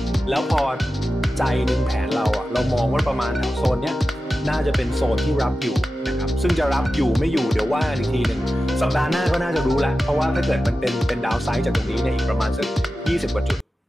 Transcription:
Already playing: detuned saw bass A#1, ambient pad C4 G4 A#4 D5 F5
0.06 shaker
0.14 detuned saw bass C2, ambient pad C4 G4 A#4 D5 D#5, kick, shaker
0.32 upright piano D#3, open hi-hat
0.36 upright piano C4 A#4
0.50 kick, shaker
0.58 finger snap, shaker
0.80 detuned saw bass G1, kick, open hi-hat, claves
0.94 shaker
1.02 detuned saw bass A#1, shaker
1.24 detuned saw bass C2, finger snap, kick, open hi-hat, claves, shaker
1.34 upright piano D#3 C4
1.42 upright piano A#4, shaker
1.67 soft synth lead C5, open hi-hat, claves
1.89 detuned saw bass C2, shaker
2.10 upright piano D#3 C4, open hi-hat
2.14 upright piano A#4
2.25 soft synth lead A#4, kick, shaker
2.34 finger snap, shaker
2.55 detuned saw bass G1, open hi-hat, claves
2.69 shaker
2.77 detuned saw bass C2, shaker
2.99 finger snap, kick, open hi-hat, shaker
3.13 detuned saw bass C2
3.21 shaker
3.35 claves
3.43 soft synth lead G4, open hi-hat
3.57 soft synth lead A#4
3.64 detuned saw bass C2, ambient pad C5, kick, shaker
3.83 upright piano D#3 C4
3.87 upright piano A#4, open hi-hat
4.01 kick, shaker
4.09 finger snap, shaker
4.30 detuned saw bass G1, kick, open hi-hat, claves
4.45 shaker
4.52 detuned saw bass A#1, shaker
4.74 detuned saw bass C2, finger snap, kick, open hi-hat, claves, shaker
4.84 upright piano D#3
4.89 upright piano C4 A#4
4.96 shaker
5.18 open hi-hat, claves
5.40 detuned saw bass C2, shaker
5.62 open hi-hat
5.76 kick, shaker
5.84 finger snap, shaker
6.06 detuned saw bass G1, open hi-hat, claves
6.19 shaker
6.27 detuned saw bass C2, shaker
6.49 finger snap, kick, open hi-hat, shaker
6.63 detuned saw bass C2
6.72 shaker
6.85 kick, claves
6.94 open hi-hat
7.15 detuned saw bass C2, ambient pad D5 F5, kick, shaker
7.33 upright piano G3 F4
7.37 upright piano A#4, open hi-hat
7.51 kick, shaker
7.59 finger snap, shaker
7.81 detuned saw bass G1, kick, open hi-hat, claves
7.95 shaker
8.03 detuned saw bass A#1, shaker
8.25 detuned saw bass C2, finger snap, kick, open hi-hat, claves, shaker
8.34 upright piano G3
8.39 upright piano F4 A#4
8.47 shaker
8.68 soft synth lead C5, open hi-hat, claves
8.90 detuned saw bass C2, shaker
9.10 upright piano G3 F4, open hi-hat
9.14 upright piano A#4
9.26 soft synth lead A#4, kick, shaker
9.34 finger snap, shaker
9.56 detuned saw bass G1, soft synth lead A#4, open hi-hat, claves
9.70 soft synth lead A#4, shaker
9.78 detuned saw bass C2, shaker
10.00 soft synth lead D5, finger snap, kick, open hi-hat, shaker
10.14 detuned saw bass C2, soft synth lead D5
10.21 shaker
10.35 claves
10.43 open hi-hat
10.65 detuned saw bass C2, kick, shaker
10.84 upright piano G3 F4, open hi-hat
10.92 upright piano A#4
11.01 kick, shaker
11.09 finger snap, shaker
11.31 detuned saw bass G1, kick, open hi-hat, claves
11.45 shaker
11.53 detuned saw bass A#1, shaker
11.75 detuned saw bass C2, finger snap, kick, open hi-hat, claves, shaker
11.85 upright piano G3 F4
11.93 upright piano A#4
11.97 shaker
12.19 open hi-hat, claves
12.41 detuned saw bass C2, shaker
12.61 upright piano G3 F4 A#4, open hi-hat
12.76 kick, shaker
12.84 finger snap, shaker
13.06 detuned saw bass G1, kick, open hi-hat, claves
13.20 shaker
13.28 detuned saw bass C2, shaker
13.50 finger snap, kick, open hi-hat, shaker

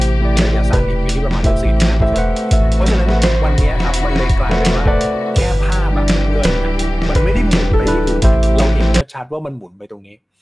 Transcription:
Already playing: sub bass A1, string section C3 G4, tine electric piano A3 E4 G4 C5, felt piano C5
0.01 closed hi-hat
0.20 tine electric piano A3 E4 G4
0.25 tine electric piano D5
0.37 snare, closed hi-hat
0.73 sub bass E1, felt piano B4, kick, closed hi-hat
1.09 closed hi-hat
1.31 snare
1.43 tine electric piano A3 E4 G4 C5, felt piano E5, kick, closed hi-hat
1.65 sub bass A1
1.80 snare, closed hi-hat
2.00 tine electric piano A3 E4 G4 C5, felt piano E5, kick
2.14 sub bass E1, tine electric piano A3 A4 B4 C5 E5, closed hi-hat
2.18 tine electric piano F#5
2.36 closed hi-hat
2.51 sub bass A1, string section C3 E4 F#4, felt piano E5, kick, closed hi-hat
2.72 closed hi-hat
2.86 snare, closed hi-hat
3.06 tine electric piano A3 A4 B4 C5 E5 F#5, snare
3.22 felt piano C5, snare, closed hi-hat
3.58 sub bass E1, kick, closed hi-hat
3.80 snare
3.94 closed hi-hat
4.16 snare
4.30 kick, closed hi-hat
4.49 tine electric piano A3 A4 B4 C5 E5 F#5, snare
4.65 snare, closed hi-hat
4.85 tine electric piano A3 A4 B4 C5 E5 F#5, felt piano D5, kick
5.01 closed hi-hat
5.36 sub bass G1, string section E3 G4, felt piano B4, kick, open hi-hat
5.72 closed hi-hat
5.91 tine electric piano G3 D4 E4
5.96 tine electric piano D5
6.08 snare, closed hi-hat
6.44 sub bass D1, felt piano B4, snare, closed hi-hat
6.79 closed hi-hat
7.02 snare
7.15 sub bass G1, felt piano B4, kick, closed hi-hat
7.34 sub bass E1, tine electric piano G3 D4 E4 B4
7.51 snare, closed hi-hat
7.71 felt piano A4, kick
7.86 sub bass D1, tine electric piano G3 D4 E4 B4, closed hi-hat
8.07 closed hi-hat
8.22 sub bass A1, string section C3 A3 G4, tine electric piano A3 E4 G4 C5, felt piano E5, kick, closed hi-hat
8.43 closed hi-hat
8.58 snare, closed hi-hat
8.79 tine electric piano A3 E4 G4 C5, snare
8.94 felt piano C5, snare, closed hi-hat

